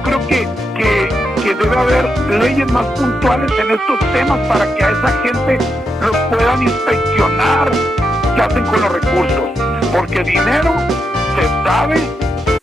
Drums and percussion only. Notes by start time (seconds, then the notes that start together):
0.06 kick, closed hi-hat
0.20 snare
0.31 snare, closed hi-hat
0.44 closed hi-hat
0.56 snare, closed hi-hat
0.84 kick, closed hi-hat
1.10 kick, closed hi-hat
1.37 snare, closed hi-hat
1.63 kick, open hi-hat
1.78 snare
1.89 kick, closed hi-hat
2.15 kick, closed hi-hat
2.30 snare
2.42 snare, closed hi-hat
2.55 closed hi-hat
2.68 kick, closed hi-hat
2.82 closed hi-hat
2.95 closed hi-hat
3.22 kick, closed hi-hat
3.48 kick, crash
4.01 kick, crash
4.27 kick, closed hi-hat
4.42 snare
4.55 snare, closed hi-hat
4.67 closed hi-hat
4.80 kick, snare, closed hi-hat
4.94 closed hi-hat
5.07 kick, closed hi-hat
5.34 closed hi-hat
5.60 snare, closed hi-hat
5.86 open hi-hat
6.01 snare
6.12 closed hi-hat
6.39 kick, closed hi-hat
6.54 snare
6.67 snare, closed hi-hat
6.79 closed hi-hat
6.92 closed hi-hat
7.05 closed hi-hat
7.19 kick, closed hi-hat
7.46 closed hi-hat
7.73 snare, closed hi-hat
7.97 kick, open hi-hat
8.12 snare
8.23 kick, closed hi-hat
8.50 kick, closed hi-hat
8.64 snare
8.76 snare, closed hi-hat
8.90 closed hi-hat
9.02 kick, snare, closed hi-hat
9.16 closed hi-hat
9.29 kick, closed hi-hat
9.56 closed hi-hat
9.82 snare, closed hi-hat
10.08 closed hi-hat
10.24 snare
10.35 closed hi-hat
10.62 kick, closed hi-hat
10.77 snare
10.89 snare, closed hi-hat
11.03 closed hi-hat
11.16 closed hi-hat
11.30 closed hi-hat
11.42 kick, closed hi-hat
11.70 closed hi-hat
11.96 snare, closed hi-hat
12.22 kick, closed hi-hat
12.36 snare
12.47 kick, closed hi-hat